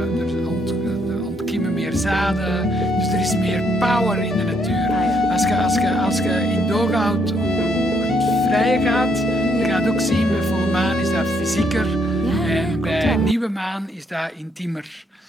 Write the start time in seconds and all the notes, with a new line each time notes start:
Already playing: E2 B2 G3 B3 E4 G4 B4
0.11 E3 B3
0.31 E4 G4
0.48 B2 F#3
0.66 E4 G4
0.84 B2 G3
1.02 E4 G4
1.20 B3
1.39 E4 G4
1.57 B2 A3 C#5
1.75 E4 G4
1.93 D2 F#3 D5
2.11 F#4 A4
2.28 F#3
2.46 F#4 A4
2.63 A2 F#5
2.80 F#4 A4
2.97 F#3
3.14 F#4 A4
3.30 A2 E5
3.48 F#4 A4
3.65 A2
3.82 F#4 A4
3.99 F#3
4.17 F#4 A4
4.31 A2 D5
4.52 F#4 A4
4.68 B1 A3 F#5
4.89 D4 A4
5.05 B3
5.23 D4 A4
5.41 F#2
5.57 D4 A4
5.74 B3
5.91 D4 A4
6.05 F#2 E5
6.25 D4 A4
6.40 F#2
6.57 D4 A4
6.72 B3 D5
6.88 D4 A4
7.06 F#2
7.24 D4 A4
7.39 C#2 E5
7.58 E4 A4
7.75 B3
7.92 E4 A4
8.09 C#3 F#5
8.27 E4 A4
8.43 B3
8.61 E4 A4
8.78 C#2 E5
8.94 E4 A4
9.12 C#3
9.27 E4 A4
9.44 B3
9.61 E4 A4
9.78 C#3
9.95 E4 A4
10.11 E2 G3 C#5
10.29 E4 G4
10.47 B3
10.66 E4 G4
10.84 B2
11.02 E4 G4
11.19 B3
11.39 E4 G4
11.57 D2 F#3 D5
11.75 E4 F#4
11.93 D4
12.13 E4 F#4
12.32 A2
12.50 E4 F#4
12.70 D4
12.87 E4 F#4
13.04 D2 A3 A4
13.21 F#4 A4